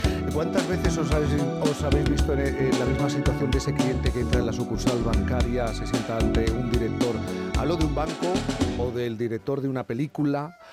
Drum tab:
CC |----------------|----------------|----------------|----------------|
HH |x-x-x-x-x-x-x-x-|x-x-x-x-x-x-x-o-|x-x-x-x-x-x-x-x-|x-x-x-x-x-x-----|
SD |----o-------o---|----o-------o---|----o-------o---|----o-------oooo|
FT |----------------|----------------|----------------|----------------|
BD |o-----o-o-----oo|o-------o-o---o-|o-----o-o-----oo|o-o-----o-o-----|

CC |x---------------|
HH |----------------|
SD |o---------------|
FT |o---------------|
BD |----------------|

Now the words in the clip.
¿Cuántas veces os habéis, visto en, la misma situación de ese cliente que entra en la sucursal bancaria, se sienta ante un director? Hablo de un banco o del director de una película